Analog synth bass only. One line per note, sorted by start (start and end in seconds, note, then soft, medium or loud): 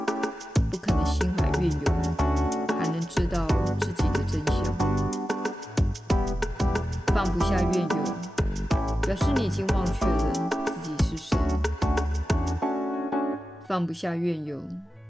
0.56 0.70 A1 medium
0.88 1.29 D2 loud
1.38 1.78 D2 medium
1.86 2.13 E2 medium
2.19 2.46 D2 medium
3.17 3.44 F#1 loud
3.49 3.90 G1 loud
3.99 4.39 F#1 medium
4.47 4.74 F#1 medium
4.80 5.07 G1 loud
5.78 5.92 G1 medium
6.10 6.51 E1 loud
6.60 6.99 E1 medium
7.08 7.35 G1 medium
7.41 7.67 E1 loud
8.38 8.65 G1 medium
8.71 9.12 A1 loud
9.21 9.60 G1 medium
9.69 9.96 G1 medium
10.01 10.28 A1 loud
10.99 11.14 A1 medium
11.32 11.73 D2 loud
11.82 12.21 D2 medium
12.30 12.57 E2 medium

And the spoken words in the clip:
不可能心怀怨尤，还能知道自己的真相。放不下怨尤，表示你已经忘却了自己是谁。放不下怨尤，